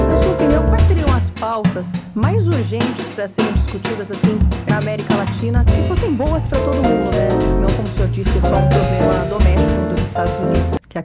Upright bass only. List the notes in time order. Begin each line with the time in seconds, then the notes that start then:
Already playing: C2
0.21 D2
0.50 C2
0.78 E2
1.07 F2
5.67 F2
5.97 G2
6.25 C2
6.34 A1
6.44 F1
6.54 E2
6.83 C2
7.12 A#1
7.40 F1
7.68 A1
7.97 A#1
8.25 C2
8.54 C#2
8.82 A#1
9.11 C2
9.29 muted upright bass stroke
9.39 D2
9.68 E2
9.97 G2
10.26 F2
10.54 E2